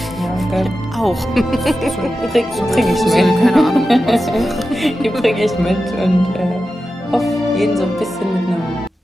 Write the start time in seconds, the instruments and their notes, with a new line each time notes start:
Already playing: double bass section A1, cello section A2, harp A2 E3, french horn section E3, viola section C4, clarinet C4, violin section E4 C6, flute A5
0.00 harp A3
0.23 double bass section A1, cello section A2, viola section D4, harp C5
0.49 harp A3
0.61 violin section C6
0.73 harp E3
0.97 double bass section E1, harp E2, cello section E2, clarinet A#3, french horn section C4, viola section C4, violin section C5 A#5, flute G5
1.16 violin section C6
1.24 harp E3
1.34 viola section E4, violin section E6
1.48 harp G3
1.53 violin section G6
1.72 harp A#4, violin section E6
1.93 violin section C6
2.00 harp G3
2.12 french horn section E4, violin section E5 A#5
2.26 harp E3
2.30 violin section C6
2.51 double bass section E1, cello section E2, harp E2, viola section C4, french horn section A4, violin section A5 E6
2.72 violin section G6
2.78 harp G3
2.91 viola section A#3, violin section E6
3.03 harp E3
3.10 violin section C6
3.27 viola section C4, harp A#4, violin section A#5
3.45 violin section C6
3.52 harp G3
3.63 viola section D4, french horn section G4, violin section G5 E6
3.76 harp E3
3.82 violin section G6
4.00 double bass section F1, harp F2, cello section F2, clarinet A3, viola section C4, french horn section F4, flute F5, violin section F5 A5
4.21 violin section C6
4.26 harp C3
4.37 french horn section D4, violin section F6
4.41 violin section D5
4.52 harp F3
4.57 violin section A6
4.77 viola section A3, french horn section C4, harp A4, violin section C5 F6
4.96 violin section C6
5.02 harp F3
5.15 viola section D4, violin section A5
5.27 harp C3
5.33 violin section C6
5.52 double bass section C2, cello section C2, harp F2, viola section C4, violin section F6
5.73 violin section A6
5.78 harp F3
5.90 viola section A#3, violin section F6
6.02 harp C3
6.12 violin section C6
6.28 viola section A3, harp A4, violin section A5
6.49 harp F3, violin section C6
6.65 viola section C4, violin section F6
6.79 harp C3
6.87 violin section A6
7.03 double bass section A#1, cello section A#2, harp A#2, viola section D4, french horn section D4, violin section D5 A5
7.25 harp A#3, violin section A#5
7.42 viola section D4, violin section D6
7.54 harp F3
7.62 violin section F6
7.78 french horn section C4, viola section F4, harp A4, violin section C5 D6
8.01 violin section A#5
8.06 harp F3
8.17 french horn section A#3, violin section A#4 A5
8.31 harp A#3
8.38 violin section A#5
8.56 double bass section B1, cello section B2, harp B2, clarinet G3, french horn section A3, viola section E4, violin section A4 G5, flute G5
8.78 violin section B5
8.84 harp F3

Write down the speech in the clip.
Ja, geil. Auch. So Bring- so bring ich Fussel, mit. keine Ahnung, irgendwas. Die bringe ich mit und äh, hoffe, jeden so ein bisschen mit einem,